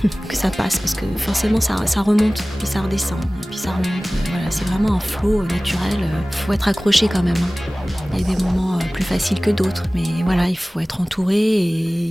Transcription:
0.00 1.53 F3 medium
0.00 1.53 C4 medium
0.00 1.53 G#4 medium
0.12 closed hi-hat medium
0.33 0.52 G1 loud
0.53 0.66 F4 medium
0.53 0.66 C5 medium
0.53 0.66 F5 medium
0.53 closed hi-hat medium
0.74 1.14 G#1 medium
0.74 snare loud
0.74 clap medium
0.95 closed hi-hat medium
1.15 1.55 C2 loud
1.26 snare soft
1.36 1.48 F4 medium
1.36 1.48 C5 medium
1.36 1.48 F5 medium
1.36 closed hi-hat medium
1.57 1.96 C#2 loud
1.57 8.15 C#3 medium
1.57 4.84 G#3 medium
1.57 8.15 F4 medium
1.57 kick loud
1.77 closed hi-hat medium
1.88 kick medium
2.19 2.59 C#2 loud
2.19 2.27 C#4 medium
2.19 2.27 G#4 medium
2.19 2.27 C#5 loud
2.19 closed hi-hat medium
2.39 snare loud
2.39 clap medium
2.60 3.21 C#2 loud
2.60 closed hi-hat medium
3.02 closed hi-hat medium
3.22 kick loud
3.43 closed hi-hat medium
3.64 3.83 D#2 loud
3.84 3.97 C#4 medium
3.84 3.97 G#4 medium
3.84 3.97 C#5 medium
3.84 closed hi-hat medium
4.05 snare loud
4.05 clap medium
4.25 4.33 C#4 medium
4.25 4.33 G#4 medium
4.25 4.33 C#5 medium
4.25 closed hi-hat medium
4.46 4.86 G#1 loud
4.57 snare soft
4.67 closed hi-hat medium
4.88 5.28 C#2 loud
4.88 8.15 G3 medium
4.88 kick loud
5.08 closed hi-hat medium
5.19 kick medium
5.50 5.90 C#2 loud
5.50 5.58 C#4 medium
5.50 5.58 G#4 medium
5.50 5.58 C#5 loud
5.50 closed hi-hat medium
5.71 snare loud
5.71 clap medium
5.91 6.52 C#2 loud
5.91 closed hi-hat medium
6.33 closed hi-hat medium
6.53 kick loud
6.74 closed hi-hat medium
6.95 7.14 D#2 loud
6.95 closed hi-hat soft
7.15 7.45 C#2 loud
7.15 closed hi-hat medium
7.36 snare loud
7.36 clap medium
7.47 7.66 C#2 loud
7.56 7.64 C#4 medium
7.56 7.64 G#4 medium
7.56 7.64 C#5 medium
7.56 closed hi-hat medium
7.67 8.07 C#2 medium
7.77 high tom medium
7.88 kick medium
7.88 snare soft
7.88 high tom medium
7.98 closed hi-hat medium
7.98 mid tom medium
8.09 8.17 C#2 loud
8.09 mid tom medium
8.19 8.59 F1 loud
8.19 10.45 F3 medium
8.19 10.45 C4 medium
8.19 10.45 G#4 medium
8.19 kick loud
8.19 crash medium
8.39 closed hi-hat medium
8.50 kick medium
8.81 9.21 F1 loud
8.81 8.89 F4 medium
8.81 8.89 C5 medium
8.81 8.89 F5 medium
8.81 closed hi-hat medium
9.02 snare loud
9.02 clap medium
9.22 9.83 F2 loud
9.22 closed hi-hat medium
9.64 closed hi-hat medium
9.84 kick loud
10.05 closed hi-hat medium
10.26 10.45 G1 loud

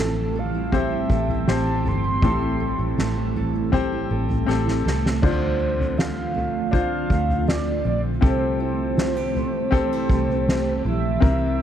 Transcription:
0.00 1.06 A1 medium
0.00 0.31 A2 medium
0.00 0.72 A2 medium
0.00 5.18 E3 medium
0.00 5.19 G3 medium
0.00 5.19 A3 medium
0.00 0.65 C4 medium
0.00 5.19 C4 medium
0.00 0.15 E4 medium
0.00 0.65 G4 medium
0.00 2.20 G4 medium
0.00 0.35 A4 medium
0.00 0.40 A4 medium
0.00 0.66 A4 medium
0.16 0.53 E4 medium
0.35 0.73 A4 medium
0.35 0.77 F5 medium
0.54 0.90 E4 medium
0.72 2.22 A2 medium
0.72 1.44 C4 medium
0.72 1.44 G4 medium
0.72 1.10 A4 medium
0.72 1.44 C5 medium
0.72 kick medium
0.72 floor tom medium
0.76 1.53 E5 medium
0.92 1.29 E4 medium
1.10 1.45 A1 medium
1.10 1.48 A4 medium
1.10 kick medium
1.28 1.65 E4 medium
1.28 floor tom medium
1.48 1.83 A1 medium
1.48 2.19 C4 medium
1.48 2.19 G4 medium
1.48 1.85 A4 medium
1.48 2.19 C5 medium
1.48 snare loud
1.52 1.89 A5 loud
1.66 2.03 E4 medium
1.84 2.20 G1 medium
1.84 2.23 A4 medium
1.84 3.37 C6 loud
1.84 floor tom medium
2.04 2.41 E4 medium
2.22 2.75 A1 medium
2.22 3.72 A2 medium
2.22 3.32 A2 medium
2.22 3.65 C4 medium
2.22 3.66 G4 medium
2.22 5.20 A4 medium
2.22 2.60 A4 medium
2.22 3.66 A4 medium
2.22 kick loud
2.22 floor tom loud
2.42 2.78 E4 medium
2.60 2.98 A4 medium
2.79 2.96 A1 medium
2.79 3.16 E4 medium
2.98 4.06 A1 medium
2.98 3.36 A4 medium
2.98 snare medium
3.17 3.54 E4 medium
3.35 3.73 A4 medium
3.35 floor tom soft
3.55 3.91 E4 medium
3.72 5.30 A2 medium
3.72 4.44 C4 medium
3.72 4.44 G4 medium
3.72 4.10 A4 medium
3.72 4.44 C5 medium
3.72 kick medium
3.72 floor tom medium
3.93 4.27 E4 medium
4.11 4.45 A1 medium
4.11 4.47 A4 medium
4.28 4.64 E4 medium
4.28 floor tom medium
4.46 4.83 A1 medium
4.46 5.18 C4 medium
4.46 5.19 G4 medium
4.46 4.84 A4 medium
4.46 5.19 A4 medium
4.46 snare soft
4.66 5.03 E4 medium
4.66 snare medium
4.85 5.20 C2 medium
4.85 5.23 A4 medium
4.85 snare medium
5.04 5.30 E4 medium
5.04 snare medium
5.22 7.06 D2 medium
5.22 8.19 D3 medium
5.22 8.22 D3 medium
5.22 6.31 D3 medium
5.22 8.20 F3 medium
5.22 11.18 A3 medium
5.22 11.18 C4 medium
5.22 6.65 D4 medium
5.22 8.20 F4 medium
5.22 6.65 F4 medium
5.22 5.97 F4 medium
5.22 6.66 C5 medium
5.22 6.00 C5 medium
5.22 kick loud
5.22 floor tom loud
5.22 crash medium
5.60 6.71 C4 medium
5.80 floor tom medium
5.98 7.46 F4 medium
5.98 6.73 F5 medium
5.98 snare medium
6.34 7.10 A3 medium
6.34 floor tom medium
6.71 7.85 C4 medium
6.71 8.14 D4 medium
6.71 8.15 F4 medium
6.71 8.15 C5 medium
6.71 7.49 F5 medium
6.71 kick medium
6.71 floor tom medium
7.10 7.81 D2 medium
7.10 9.20 A3 medium
7.10 kick medium
7.29 floor tom medium
7.48 8.22 F4 medium
7.48 7.85 D5 medium
7.48 snare loud
7.85 8.20 A#1 medium
7.85 8.60 C4 medium
7.85 8.01 D5 medium
8.21 10.06 C2 medium
8.21 9.30 C3 medium
8.21 11.22 C3 medium
8.21 11.62 E3 medium
8.21 11.62 G3 medium
8.21 9.64 C4 medium
8.21 9.65 G4 medium
8.21 11.62 G4 medium
8.21 8.97 G4 medium
8.21 9.65 A4 medium
8.21 kick loud
8.21 floor tom loud
8.26 8.59 C5 medium
8.60 9.73 E4 medium
8.60 10.82 C5 loud
8.97 9.17 F4 medium
8.97 snare loud
9.17 10.47 G4 medium
9.35 10.11 A3 medium
9.35 floor tom medium
9.71 11.14 C4 medium
9.71 9.93 D4 medium
9.71 11.15 G4 medium
9.71 11.15 A4 medium
9.71 kick medium
9.71 floor tom medium
9.93 10.85 E4 soft
10.09 10.81 C2 medium
10.09 11.31 A3 medium
10.09 kick medium
10.29 floor tom medium
10.48 11.23 G4 medium
10.48 snare loud
10.85 11.20 A#1 medium
10.85 11.60 E4 medium
10.85 11.62 E5 loud
11.20 11.62 C2 medium
11.20 11.62 C3 medium
11.20 11.62 A#3 medium
11.20 11.62 C4 medium
11.20 11.62 E4 medium
11.20 11.62 G4 medium
11.20 11.62 A#4 medium
11.20 kick loud
11.20 floor tom loud

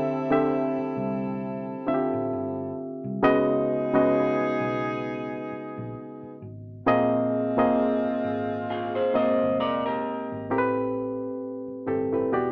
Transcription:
0.00 0.37 D2 medium
0.00 0.14 D3 loud
0.00 0.14 A3 loud
0.00 0.14 C4 medium
0.00 2.73 C4 medium
0.00 2.73 E4 medium
0.00 0.14 G4 loud
0.00 2.73 A4 medium
0.00 0.14 E5 loud
0.31 1.53 D3 medium
0.31 1.53 A3 medium
0.31 1.54 C4 medium
0.31 1.54 G4 medium
0.31 1.54 E5 medium
0.77 muted fingered electric bass stroke soft
0.96 1.73 C2 loud
1.86 2.95 D3 medium
1.86 2.95 A3 medium
1.86 2.96 C4 medium
1.86 1.94 F4 medium
1.86 2.96 E5 medium
1.86 muted fingered electric bass stroke soft
1.94 2.99 G4 medium
2.13 2.29 A1 loud
2.33 2.71 G1 medium
3.04 3.20 C2 medium
3.23 4.01 C#2 medium
3.23 3.77 C#3 loud
3.23 3.77 G#3 loud
3.23 6.37 B3 medium
3.23 3.77 B3 loud
3.23 6.37 D#4 medium
3.23 3.78 F#4 loud
3.23 6.37 G#4 medium
3.23 3.78 D#5 loud
3.94 5.35 C#3 medium
3.94 5.35 G#3 medium
3.94 5.36 B3 medium
3.94 5.36 F#4 medium
3.94 5.36 D#5 medium
4.41 muted fingered electric bass stroke soft
4.60 5.37 B1 medium
5.52 muted fingered electric bass stroke soft
5.77 5.93 A#1 medium
6.23 muted fingered electric bass stroke soft
6.42 6.80 G#1 medium
6.86 7.64 A#1 loud
6.86 7.41 A#2 loud
6.86 10.00 G#3 medium
6.86 7.41 A#3 loud
6.86 10.00 C4 medium
6.86 7.41 C4 loud
6.86 10.00 F4 medium
6.86 7.41 G#4 loud
6.86 7.41 D#5 loud
7.57 8.80 A#2 medium
7.57 8.80 A#3 medium
7.57 8.81 C4 medium
7.57 8.81 G#4 medium
7.57 8.81 D#5 medium
8.05 muted fingered electric bass stroke soft
8.24 9.01 G#1 medium
8.70 8.94 F4 medium
8.70 8.94 G#4 medium
8.95 9.14 G#4 medium
8.95 9.13 C5 medium
9.13 10.22 A#2 medium
9.13 10.23 G#3 medium
9.13 10.23 A#3 medium
9.13 10.23 C4 medium
9.13 9.58 C5 medium
9.13 10.23 D#5 medium
9.13 9.58 D#5 medium
9.13 muted fingered electric bass stroke soft
9.41 9.61 G1 medium
9.60 9.99 F1 medium
9.60 9.84 A#4 medium
9.60 9.84 D5 medium
9.86 10.48 G4 medium
9.86 10.47 A#4 medium
10.32 10.48 G#1 loud
10.50 11.28 A1 medium
10.50 11.59 A2 loud
10.50 11.59 A3 medium
10.50 11.59 C4 medium
10.50 11.59 G4 medium
10.50 10.58 A#4 medium
10.58 11.63 B4 loud
11.68 muted fingered electric bass stroke soft
11.86 12.26 G1 medium
11.86 12.06 A2 medium
11.86 12.07 A3 medium
11.86 12.07 C4 medium
11.86 12.07 G4 medium
11.86 12.07 A4 medium
12.12 12.32 A2 medium
12.12 12.32 A3 medium
12.12 12.32 C4 medium
12.12 12.32 G4 medium
12.12 12.33 B4 medium
12.32 12.51 E1 medium
12.32 12.51 E3 medium
12.32 12.51 B3 medium
12.32 12.51 F#4 medium
12.32 12.51 G4 medium
12.32 12.51 D5 medium

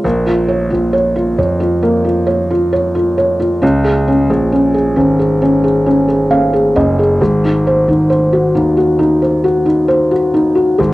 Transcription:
0.04 0.68 A#1 medium
0.04 1.81 A#3 soft
0.26 0.69 F4 soft
0.48 0.92 C#5 soft
0.70 1.35 A#1 medium
0.70 1.14 F4 soft
0.93 1.37 C#5 soft
1.16 1.59 F4 soft
1.38 3.59 F2 medium
1.38 2.25 C#5 soft
1.60 2.03 F4 soft
1.83 3.58 A#3 medium
2.04 2.49 F4 soft
2.27 2.71 C#5 soft
2.51 2.94 F4 soft
2.73 3.16 C#5 soft
2.95 3.38 F4 soft
3.18 3.61 C#5 soft
3.40 3.62 F4 soft
3.62 4.26 C#2 medium
3.62 4.06 C#4 soft
3.85 4.29 G#4 soft
4.08 4.51 C#4 soft
4.30 4.93 A#1 medium
4.30 4.73 G#4 soft
4.52 4.95 C#4 soft
4.74 5.18 G#4 soft
4.96 6.72 G#1 medium
4.96 5.40 C#4 soft
5.19 5.62 G#4 soft
5.42 5.85 C#4 medium
5.64 6.07 G#4 soft
5.86 6.29 C#4 soft
6.08 6.52 G#4 soft
6.31 6.74 C#4 soft
6.31 6.73 F5 medium
6.53 6.98 G#4 soft
6.76 7.18 F#1 medium
6.76 7.19 C#4 soft
6.76 7.18 D#5 medium
6.99 7.21 G#4 soft
7.21 7.84 G#1 medium
7.21 10.76 G#3 medium
7.44 7.87 D#4 soft
7.67 8.08 C5 soft
7.88 8.55 G#1 medium
7.88 8.53 D#4 soft
8.10 9.21 C5 soft
8.33 8.75 F#4 soft
8.55 10.75 D#2 medium
8.55 8.97 D#4 soft
8.77 9.42 F#4 soft
8.99 9.64 D#4 medium
9.22 9.87 C5 soft
9.44 10.10 F#4 medium
9.66 10.32 D#4 soft
9.88 10.76 C5 soft
10.11 10.54 F#4 soft
10.34 10.78 D#4 soft
10.55 10.78 F#4 soft
10.78 10.93 G#1 medium
10.78 10.93 G#3 medium

